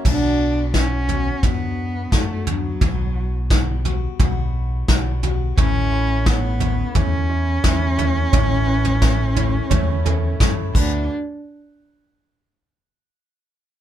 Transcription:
<<
  \new Staff \with { instrumentName = "Cello" } { \time 4/4 \key b \minor \tempo 4 = 87 d'4 cis'4 b4 a8 fis8~ | fis4 r2. | cis'4 b4 cis'2~ | cis'2. r8 d'8 |
r1 | }
  \new Staff \with { instrumentName = "Grand piano" } { \time 4/4 \key b \minor r1 | r1 | <a cis' e' cis''>8 <a cis' e' cis''>8 <a cis' e' cis''>8 <a cis' e' cis''>8 <a cis' e' cis''>8 <a cis' e' cis''>8 <a cis' e' e''>8 <a cis' e' cis''>8 | <a cis' e' cis''>8 <a cis' e' b'>8 <a cis' e' cis''>8 <a cis' e' cis''>8 <a cis' e' cis''>8 <a cis' e' a'>8 <a cis' e' cis''>8 <a d' fis' b'>8 |
r1 | }
  \new Staff \with { instrumentName = "Grand piano" } { \clef bass \time 4/4 \key b \minor r1 | r1 | <a,, a,>1 | <a,, a,>2.~ <a,, a,>8 d,8 |
r1 | }
  \new Staff \with { instrumentName = "Steel-string acoustic guitar" } { \time 4/4 \key b \minor <b, fis b d' fis'>4 <fis b fis'>8 <b fis'>8 <fis b d' fis'>4 <fis b d' fis'>8 <b d' fis'>8 | <b, e b fis'>4 <e g b fis'>8 <g b fis'>8 <e g b fis'>4 <e g b fis'>8 <g b fis'>8 | <a, e a cis' e'>4 <e a cis' e'>8 <a cis' e'>8 <e a cis' e'>4 <e a cis' e'>8 <a cis' e'>8 | <a, e a cis' e'>4 <e a cis' e'>8 <a cis' e'>8 <e a cis' e'>4 <e a cis' e'>8 <d a b fis'>8 |
r1 | }
  \new Staff \with { instrumentName = "Fingered electric bass" } { \clef bass \time 4/4 \key b \minor b,,2 fis,4 fis,4 | b,,2 b,,4 b,,4 | a,,2 e,4 e,4 | a,,2 e,4 fis,8 d,8 |
r1 | }
  \new DrumStaff \with { instrumentName = "Drums" } \drummode { \time 4/4 <cymc bd tomfh>4 <bd sn>8 tomfh8 <bd tomfh>4 <bd sn>8 tomfh8 | <bd tomfh>4 <bd sn>8 tomfh8 <bd tomfh>4 <bd sn>8 tomfh8 | <bd tomfh>4 <bd sn>8 tomfh8 <bd tomfh>4 <bd sn>8 tomfh8 | <bd tomfh>8. tomfh16 <bd sn>8 tomfh8 <bd tomfh>8 tomfh8 <bd sn>8 <cymc bd>8 |
r4 r4 r4 r4 | }
>>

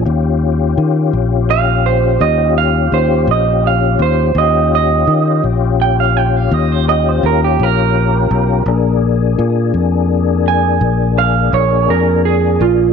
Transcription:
<<
  \new Staff \with { instrumentName = "Clean electric guitar" } { \time 12/8 \key ees \major \tempo 4. = 56 r2 f''8 c''8 ees''8 f''8 c''8 ees''8 f''8 c''8 | ees''8 ees''4 r8 g''16 f''16 g''16 f''16 ees''16 c''16 ees''16 c''16 bes'16 g'16 bes'4.~ | bes'8 r2 aes''4 f''8 des''8 bes'8 aes'8 f'8 | }
  \new Staff \with { instrumentName = "Tonewheel organ" } { \time 12/8 \key ees \major <des' f' g'>1. | <des' f' g'>1. | <bes d' aes'>1. | }
  \new Staff \with { instrumentName = "Fingered electric bass" } { \clef bass \time 12/8 \key ees \major ees,4 ees8 bes,,4. ees,4 ees,8 bes,,4 ees,8 | ees,4 ees8 bes,,4. ees,4 ees,8 bes,,4 ces,8 | bes,,4 bes,8 f,4. bes,,4 bes,,8 f,4 bes,,8 | }
>>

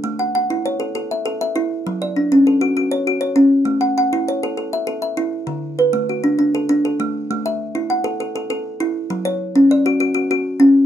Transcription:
\new Staff \with { instrumentName = "Kalimba" } { \time 12/8 \key a \major \tempo 4. = 133 << { r8 fis''8 fis''4 cis''4 a'8 e''4 e''4. | r8 d''8 d'4 a'4 fis'8 cis''4 cis''4. | r8 fis''8 fis''4 cis''4 a'8 e''4 e''4. | r4 b'4 fis'4 d'8 a'4 a'4. |
r8 e''4. fis''4 a'8 a'4. r4 | r8 cis''4. d''4 fis'8 fis'4. r4 | } \\ { a4 r8 e'4 a'4 r8 a'4 e'4 | fis4 r8 cis'4 fis'4 r8 fis'4 cis'4 | a4 r8 e'4 a'4 r8 a'4 e'4 | d4 r8 a4 d'4 r8 d'4 a4 |
a4 r8 e'4 a'4 r8 a'4 e'4 | fis4 r8 cis'4 fis'4 r8 fis'4 cis'4 | } >> }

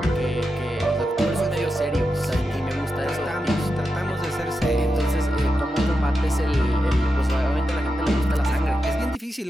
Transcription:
<<
  \new Staff \with { instrumentName = "Upright piano" } { \time 12/8 \key g \mixolydian \tempo 4. = 52 r4 <cis'' d''>16 bes'16 d''16 <cis'' d''>16 bes'16 d''16 b'2. r8 | r1. | }
  \new Staff \with { instrumentName = "Grand piano" } { \time 12/8 \key g \mixolydian << { r1. | r1 r4 a''16 g''16 e''8 | } \\ { <f' a' b'>1. | <e' bes' d''>1. | } >> }
  \new Staff \with { instrumentName = "Tonewheel organ" } { \time 12/8 \key g \mixolydian << { <b' c''>8 r1 r4. | r1. | } \\ { <b f' a'>1. | <f b d'>8 <d' e' bes'>1~ <d' e' bes'>4. | } >> }
  \new Staff \with { instrumentName = "Fingered electric bass" } { \clef bass \time 12/8 \key g \mixolydian g,,4 g,,16 r16 g,,4 g,,8 g,,4. g,,4. | c,4 c,16 r16 c,4 c,8 c,4. c,4. | }
  \new DrumStaff \with { instrumentName = "Drums" } \drummode { \time 12/8 <bd cymr>8 cymr8 cymr8 <cymr sn>8 cymr8 <bd cymr>8 <bd cymr>8 cymr8 cymr8 <cymr sn>8 cymr8 cymr8 | <bd cymr>8 cymr8 cymr8 <cymr sn>8 cymr8 <bd cymr sn>8 <bd cymr>8 cymr8 cymr8 <cymr sn>8 cymr8 cymr8 | }
>>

